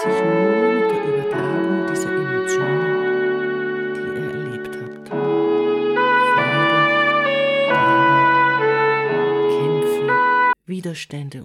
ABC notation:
X:1
M:12/8
L:1/8
Q:3/8=47
K:Emix
V:1 name="Viola"
A2 G F8 z | G2 B d2 c B2 A G2 B |]
V:2 name="Harp"
[F,,A,CE]3 [F,,A,CE]3 [D,,B,D]6 | [D,,B,E]3 [D,,B,E]3 [C,,A,CE]3 [E,,B,DE]3 |]